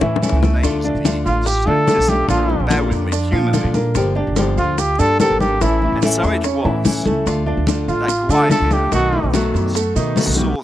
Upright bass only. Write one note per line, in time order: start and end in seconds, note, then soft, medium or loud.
0.02 0.21 A2 medium
0.32 0.62 C#2 medium
0.63 0.93 D2 medium
0.95 1.24 D2 medium
1.26 1.65 A1 medium
1.67 1.87 D3 loud
1.98 2.28 B1 medium
2.28 2.58 A#1 medium
2.60 2.90 A#1 medium
2.91 3.31 F2 medium
3.33 3.53 A#2 medium
3.64 3.94 A#2 medium
3.95 4.25 G1 medium
4.27 4.56 G1 medium
4.58 4.97 D2 medium
5.00 5.19 G2 medium
5.30 5.60 G#1 medium
5.61 5.91 A1 medium
5.92 6.22 A1 medium
6.24 6.63 E2 medium
6.65 6.84 A2 medium
6.85 7.04 A1 medium
7.06 7.25 C#2 medium
7.26 7.56 D2 medium
7.57 7.87 D2 medium
7.88 8.28 A1 medium
8.29 8.49 D3 medium
8.60 8.90 C#2 medium
8.92 9.22 B1 medium
9.23 9.53 B1 medium
9.54 9.94 F#2 medium
9.96 10.16 B2 medium
10.27 10.56 B1 medium